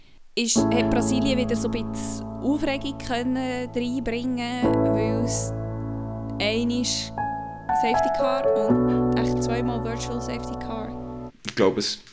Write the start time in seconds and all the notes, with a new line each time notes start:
0.56 A1 A2 A3 C#4 E4 G#4
4.62 A1 A2 A3 C#4 E4 B4
7.18 G#5
7.69 F#5 A5
7.94 E5 G#5
8.19 C#5 E5
8.45 A4 C#5
8.68 B1 B2 B3 D4 F#4 A4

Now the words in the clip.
ist, hat Brasilien wieder so ein bisschen Aufregung können reinbringen weil es einmal Safety Car und echt zweimal Virtual Safety Car Ich glaube es.